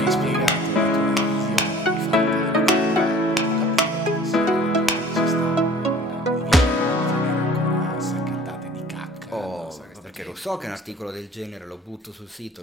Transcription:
0.00 4.30 C#3 medium
0.00 6.50 E3 medium
0.00 0.54 G#3 medium
0.00 2.11 G#3 medium
0.00 0.54 C#4 medium
0.00 0.54 E4 medium
0.00 6.50 E4 medium
0.00 downlifter medium
0.07 0.18 F#4 medium
0.07 0.17 F#5 medium
0.34 0.74 G#4 medium
0.34 0.73 G#5 medium
0.48 finger snap loud
0.76 1.62 G#3 medium
0.76 1.62 C#4 medium
0.76 1.62 E4 medium
1.17 finger snap medium
1.58 finger snap loud
1.86 1.97 F#4 medium
1.86 1.96 F#5 medium
2.13 2.24 A3 medium
2.13 4.31 A3 medium
2.13 2.24 C#4 medium
2.13 2.24 E4 medium
2.13 2.35 E4 medium
2.13 2.34 E5 loud
2.27 2.49 A3 medium
2.27 2.49 C#4 medium
2.27 2.49 E4 medium
2.54 2.65 A3 medium
2.54 2.65 C#4 medium
2.54 2.66 D#4 medium
2.54 2.66 E4 medium
2.54 2.65 D#5 medium
2.68 2.90 A3 medium
2.68 2.90 C#4 medium
2.68 2.90 E4 medium
2.68 2.90 F#4 medium
2.68 2.89 E5 medium
2.68 finger snap loud
2.96 3.82 A3 medium
2.96 3.83 C#4 medium
2.96 3.83 E4 medium
2.96 3.07 F#4 medium
2.96 3.06 F#5 medium
3.37 finger snap medium
3.78 3.89 E4 medium
3.78 3.89 E5 medium
3.78 finger snap loud
4.06 4.17 G#4 medium
4.06 4.17 G#5 medium
4.33 6.52 B2 medium
4.33 4.98 G#3 medium
4.33 6.52 G#3 medium
4.33 4.98 B3 medium
4.33 4.99 E4 medium
4.47 4.58 F#4 medium
4.47 4.58 F#5 medium
4.75 5.14 E4 medium
4.75 5.14 E5 medium
4.88 finger snap loud
5.16 6.03 G#3 medium
5.16 6.03 B3 medium
5.16 6.03 E4 medium
5.57 5.68 E4 medium
5.57 5.68 E5 medium
5.85 5.96 C#4 medium
5.85 5.95 C#5 medium
6.26 6.37 B3 medium
6.26 6.37 B4 medium
6.52 9.50 B2 medium
6.52 9.50 D#3 medium
6.52 9.50 F#3 medium
6.52 10.19 B3 medium
6.52 8.15 B3 medium
6.52 10.20 C#4 medium
6.52 9.50 C#4 medium
6.52 10.21 D#4 medium
6.52 kick loud
6.52 snare medium
6.52 clap medium

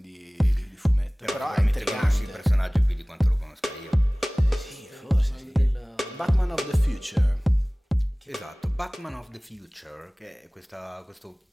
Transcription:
0.40 kick loud
0.85 kick medium
1.28 snare loud
1.58 kick loud
1.87 snare loud
2.03 kick medium
2.46 kick medium
2.75 kick loud
3.21 kick medium
3.64 snare loud
3.93 kick loud
4.23 snare loud
4.38 kick medium
4.52 snare medium
5.11 kick loud
5.56 kick medium
5.99 snare loud
6.28 kick loud
6.58 snare loud
6.74 kick medium
7.17 kick medium
7.46 kick medium
7.91 kick medium
8.34 snare loud
8.64 kick loud
8.93 snare loud
9.09 kick medium
9.23 snare medium
9.52 kick medium

